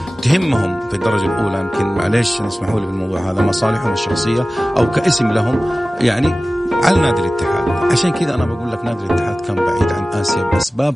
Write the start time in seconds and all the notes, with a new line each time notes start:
Already playing: F4 G#4 A#4 C5
0.07 riq, tombak tek
0.19 riq, tombak ka
0.30 riq, tombak tek, frame drum
0.42 riq, tombak ka
0.53 F4, frame drum
1.01 A#4, frame drum
1.25 G#4, frame drum
1.73 G4, frame drum
1.96 F4, frame drum
2.44 frame drum
2.68 frame drum
3.16 frame drum
3.38 F4, frame drum
3.62 G#4
3.85 A#4, frame drum
4.09 G#4, frame drum
4.56 G4, frame drum
4.80 F4, frame drum
4.88 F4
4.95 F4
5.03 F4
5.10 F4
5.18 F4
5.25 F4
5.29 F4, frame drum
5.41 F4
5.47 F4
5.53 F4, frame drum
5.61 F4
5.70 F4
5.77 F4
5.85 F4
5.99 frame drum
6.24 F4, frame drum, tombak dum
6.71 A#4, tombak tek, frame drum
6.90 A#4
6.95 G#4, tombak dum, frame drum
7.43 G4, tombak tek
7.66 F4, frame drum, tombak dum
7.75 G4
7.82 F4
8.14 tombak tek, frame drum
8.38 tombak dum, frame drum
8.86 tombak tek, frame drum
9.09 F4, frame drum, tombak dum
9.57 A#4, tombak tek, frame drum
9.81 G#4, frame drum, tombak dum
10.28 A#4, tombak tek, frame drum
10.51 C5, tombak dum, frame drum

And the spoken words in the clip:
تهمهم في الدرجة الأولى. يمكن معليش اسمحوا لي في الموضوع هذا مصالحهم الشخصية أو كاسم لهم يعني على نادي الاتحاد. عشان كذا أنا بقول لك نادي الاتحاد كان بعيد عن آسيا بأسباب